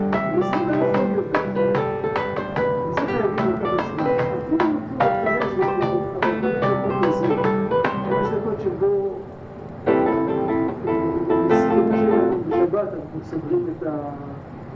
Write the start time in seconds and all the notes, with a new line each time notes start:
Already playing: G2 D3 G3 D4 G4 A4
0.12 C2 C3 E5, cajon bass
0.32 C2 G4, cajon slap
0.41 D5
0.53 C5, cajon slap
0.63 C2
0.73 G3 E4, cajon bass, cajon slap
0.81 B4
0.93 G2 C5, cajon bass
1.14 A1
1.34 E3, cajon bass, cajon slap
1.44 C2
1.55 F3 B4
1.74 G1 G3 A4, cajon bass
1.95 G1, cajon slap
2.04 A4
2.16 B4, cajon slap
2.26 G1
2.36 D4 C5, cajon bass, cajon slap
2.56 D2 B4, cajon bass
2.77 E1
2.97 G1 D3 E4, cajon bass, cajon slap
3.08 G4
3.18 A1 A4
3.38 A1 A2 E5, cajon bass
3.58 A1 A4, cajon slap
3.65 D5
3.78 C5, cajon slap
3.89 A1
3.98 C4, cajon bass, cajon slap
4.05 B4
4.18 E2 C5, cajon bass
4.40 G1
4.59 A2, cajon bass, cajon slap
4.70 A1
5.00 G1 G3 F5, cajon bass
5.21 G1
5.26 E5
5.40 D5, cajon slap
5.51 G1
5.61 G4, cajon bass
5.68 C5
5.81 D2 D5, cajon bass
6.01 E1
6.22 A3, cajon bass, cajon slap
6.32 G1
6.43 B3, cajon slap
6.62 C2 C3 D5, cajon bass
6.83 G4, cajon slap
6.90 C5
7.02 B4, cajon slap
7.13 C2
7.22 G3 E4, cajon bass
7.30 A4
7.37 B4
7.43 G2 A4, cajon bass
7.63 A1
7.71 B4
7.84 C3 C5, cajon bass, cajon slap
7.93 C2
8.05 B2, cajon slap
8.11 B4
8.25 A4
9.86 A1 E3 G3 C4 E4 A4
10.06 C4 E4 A4
10.17 A1
10.27 G3 C4 E4 A4
10.48 C4 E4 A4
10.68 muted nylon-string guitar stroke
10.87 C4 E4 A4
11.30 E2 C4 E4 A4
11.49 A1 F3 A3 C4 F4 A4
11.70 C4 F4 A4
11.80 A1
11.90 A3 C4 F4 A4
12.11 C4 F4 A4
12.31 muted nylon-string guitar stroke
12.51 C4 F4 A4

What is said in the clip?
וזה לא יכול להיות דרך אגב. וזה חייבים לקחת זמן. אפילו נותנו רק חמש דקות, אבל חמש דקות לזה. חמש דקות שבו, כמו שבשבת אנחנו סוגרים את ה...